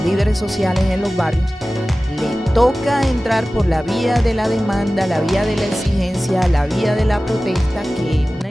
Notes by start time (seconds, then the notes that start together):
Already playing: F#3 G#3 B3 D#4 F#4 G#4 F#5
0.05 G#2, closed hi-hat
0.20 G#1, kick, closed hi-hat
0.34 G#2, closed hi-hat
0.48 G#2, open hi-hat
0.62 G#2, closed hi-hat
0.77 G#1, kick, clap, closed hi-hat
0.91 closed hi-hat
1.05 A2, open hi-hat
1.19 A2, closed hi-hat
1.33 A1, kick, closed hi-hat
1.47 closed hi-hat
1.61 A2 F#3 B3 C#4 E4 A4, open hi-hat
1.75 F#3 B3 C#4 E4 C#5, closed hi-hat
1.90 A1, kick, clap, closed hi-hat
2.04 closed hi-hat
2.17 A2 F#3 B3 C#4 E4 A4, open hi-hat
2.32 A2, closed hi-hat
2.46 A1 F#3 B3 C#4 E4 A4, kick, closed hi-hat
2.61 closed hi-hat
2.75 A2, open hi-hat
2.89 A2, closed hi-hat
3.03 A1, kick, clap, closed hi-hat
3.18 closed hi-hat
3.31 A2, open hi-hat
3.46 A2, closed hi-hat
3.60 A1, kick, closed hi-hat
3.74 closed hi-hat
3.88 A2 F#3 B3 C#4 E4 B4, open hi-hat
4.02 F#3 B3 C#4 E4 A4, closed hi-hat
4.16 A1, kick, clap, closed hi-hat
4.31 closed hi-hat
4.44 A2 F#3 B3 C#4 E4 A4, open hi-hat
4.59 A2, closed hi-hat
4.73 A1, closed hi-hat, reverse cymbal
4.87 A2, closed hi-hat
5.01 A2, open hi-hat
5.15 A2 F#3 B3 C#4 E4 F#4, closed hi-hat
5.29 A1, clap, closed hi-hat
5.44 snare, closed hi-hat
5.58 A2 F#3 B3 C#4 E4 B4, snare, open hi-hat
5.72 A2 F#3 B3 C#4 E4 A4, snare, closed hi-hat
5.86 B1 F#4 F#5, kick, closed hi-hat, high conga
6.00 closed hi-hat
6.14 B2 F#3 B3 C#4 E4 A4, open hi-hat, low conga
6.28 F#3 B3 C#4 E4 C#5, closed hi-hat
6.43 B1, kick, clap, closed hi-hat
6.56 closed hi-hat, high conga
6.71 B2 F#3 B3 C#4 E4 A4, open hi-hat
6.85 B2, closed hi-hat
6.98 B1 F#3 B3 C#4 E4 A4, kick, closed hi-hat
7.14 closed hi-hat
7.27 B2, open hi-hat
7.42 B2, closed hi-hat
7.56 B1, kick, clap, closed hi-hat
7.70 closed hi-hat
7.84 B2, open hi-hat
7.98 B2, closed hi-hat, low conga
8.12 B1, kick, closed hi-hat, high conga
8.27 closed hi-hat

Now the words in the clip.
líderes sociales en los barrios, le toca entrar por la vía de la demanda, la vía de la exigencia, la vía de la protesta, que una